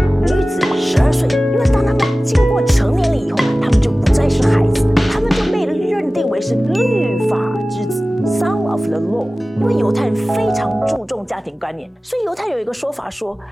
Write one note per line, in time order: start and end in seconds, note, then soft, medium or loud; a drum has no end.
0.00 0.39 F#1 loud
0.00 0.48 F#3 medium
0.00 0.48 C#4 medium
0.00 0.49 E4 medium
0.00 0.49 G#4 medium
0.00 0.50 A4 medium
0.23 0.29 F4 medium
0.27 1.36 F#4 medium
0.27 shaker soft
0.61 0.97 F#3 medium
0.61 0.97 C#4 medium
0.61 0.98 E4 medium
0.61 0.98 G#4 medium
0.61 cross-stick loud
0.61 closed hi-hat medium
0.66 0.99 A4 medium
0.96 1.26 B1 medium
0.96 1.53 B2 medium
0.96 1.54 B3 medium
0.96 1.54 C#4 medium
0.96 1.05 D4 medium
0.96 1.55 A4 medium
0.96 kick medium
0.96 shaker soft
1.06 1.58 E4 medium
1.30 2.36 C#5 loud
1.30 closed hi-hat medium
1.65 1.95 B1 medium
1.65 2.46 B2 medium
1.65 2.46 B3 medium
1.65 2.47 C#4 medium
1.65 1.75 D#4 soft
1.65 kick medium
1.65 shaker soft
1.70 2.48 A4 medium
1.75 2.51 E4 medium
2.00 cross-stick loud
2.00 closed hi-hat medium
2.35 2.71 B4 medium
2.35 kick medium
2.35 shaker soft
2.69 3.15 A1 loud
2.69 3.24 A2 medium
2.69 3.24 A3 medium
2.69 3.25 C#4 medium
2.69 3.25 E4 medium
2.69 kick loud
2.69 closed hi-hat medium
2.73 3.26 G#4 medium
3.04 closed hi-hat soft
3.04 shaker soft
3.37 4.07 C#3 medium
3.37 4.08 A3 medium
3.37 4.07 C#4 medium
3.37 cross-stick loud
3.37 closed hi-hat medium
3.41 4.08 E4 medium
3.41 4.09 B4 medium
3.72 4.02 G#1 medium
3.72 kick medium
3.72 shaker soft
4.06 4.43 F#1 loud
4.06 4.36 F#3 medium
4.06 4.36 C#4 medium
4.06 4.37 E4 medium
4.06 4.37 G#4 medium
4.06 kick medium
4.06 closed hi-hat medium
4.11 4.38 A4 medium
4.41 4.71 A1 medium
4.41 5.22 F#3 medium
4.41 5.22 C#4 medium
4.41 5.23 E4 medium
4.41 5.23 G#4 medium
4.41 shaker soft
4.46 5.24 A4 medium
4.75 5.06 G#1 medium
4.75 closed hi-hat medium
4.97 snare medium
5.12 5.41 E1 medium
5.12 shaker soft
5.31 snare medium
5.45 6.49 F#3 medium
5.45 6.49 C#4 soft
5.45 6.49 E4 soft
5.45 5.56 F#4 medium
5.45 6.50 G#4 medium
5.45 6.50 A4 medium
5.81 5.90 F#4 medium
6.16 6.79 C#5 medium
6.46 8.17 B2 medium
6.46 8.18 B3 soft
6.50 8.19 A3 medium
6.50 8.19 C#4 medium
6.50 8.20 E4 medium
6.79 6.84 A#4 medium
6.85 7.19 B4 medium
7.20 7.54 A4 medium
7.54 7.89 G#4 medium
7.89 8.23 F#4 medium
8.18 9.55 A2 medium
8.18 9.56 A3 medium
8.18 9.57 C#4 medium
8.24 9.56 E4 medium
8.24 9.58 E4 medium
8.24 9.59 G#4 medium
9.56 10.93 A2 medium
9.56 10.94 A3 medium
9.60 10.95 C#4 medium
9.60 10.96 G#4 medium
9.60 10.96 B4 medium
10.29 10.47 E5 medium
10.29 10.47 G#5 medium
10.48 10.80 F#5 medium
10.82 10.96 C#5 medium
10.82 10.96 E5 medium